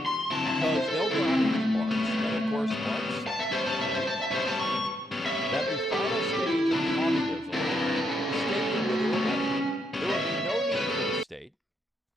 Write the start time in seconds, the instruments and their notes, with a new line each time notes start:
0.06 lead electric guitar C6
0.30 overdriven electric guitar D3 F#3 C4 E4, lead electric guitar A5
0.45 overdriven electric guitar D3 F#3 C4 E4, lead electric guitar A5
0.61 lead electric guitar E5
0.75 lead electric guitar C5
0.88 lead electric guitar A4
1.00 lead electric guitar A4
1.11 overdriven electric guitar D3 F#3 C4 E4, lead electric guitar E4
1.24 overdriven electric guitar D3 F#3 C4 E4, lead electric guitar C4
1.43 lead electric guitar A3
1.53 lead electric guitar A3
1.91 overdriven electric guitar A2 G3 B3 C#4
2.05 overdriven electric guitar A2 G3 B3 C#4
2.71 overdriven electric guitar A2 G3 B3 C#4
2.85 overdriven electric guitar A2 G3 B3 C#4
3.27 lead electric guitar A5
3.40 lead electric guitar E5
3.51 overdriven electric guitar A2 G3 B3 C#4, lead electric guitar C5
3.66 overdriven electric guitar A2 G3 B3 C#4, lead electric guitar A5
3.82 lead electric guitar E5
3.95 lead electric guitar C5
4.07 lead electric guitar A5
4.22 lead electric guitar E5
4.31 overdriven electric guitar A2 G3 B3 C#4
4.35 lead electric guitar C5
4.45 overdriven electric guitar A2 G3 B3 C#4, lead electric guitar A5
4.60 lead electric guitar C#6
5.11 overdriven electric guitar A2 G3 B3 C#4
5.24 overdriven electric guitar A2 G3 B3 C#4, lead electric guitar E5
5.53 lead electric guitar C5
5.68 lead electric guitar A4
5.91 overdriven electric guitar A2 G3 B3 C#4, lead electric guitar G4
6.06 overdriven electric guitar A2 G3 B3 C#4, lead electric guitar A4
6.33 lead electric guitar G4
6.46 lead electric guitar E4
6.71 overdriven electric guitar D3 F#3 C4 E4, lead electric guitar D4
6.86 overdriven electric guitar D3 F#3 C4 E4, lead electric guitar E4
7.14 lead electric guitar D4
7.53 overdriven electric guitar D3 F#3 C4 E4, lead electric guitar D4 B4
7.67 overdriven electric guitar D3 F#3 C4 E4, lead electric guitar D4 B4
7.95 lead electric guitar D4 B4
8.08 lead electric guitar C#4 A4
8.32 overdriven electric guitar A2 G3 B3 C#4, lead electric guitar C#4 A4
8.47 overdriven electric guitar A2 G3 B3 C#4, lead electric guitar C#4 A4
8.75 lead electric guitar A3 F#4
8.89 lead electric guitar A3 F#4
9.13 overdriven electric guitar A2 G3 B3 C#4, lead electric guitar A3 F#4
9.26 overdriven electric guitar A2 G3 B3 C#4, lead electric guitar C#4
9.94 overdriven electric guitar A2 G3 B3 C#4
10.07 overdriven electric guitar A2 G3 B3 C#4, lead electric guitar E5
10.49 lead electric guitar C#5
10.72 overdriven electric guitar A2 G3 B3 C#4, lead electric guitar B4
10.86 overdriven electric guitar A2 G3 B3 C#4
10.90 lead electric guitar A4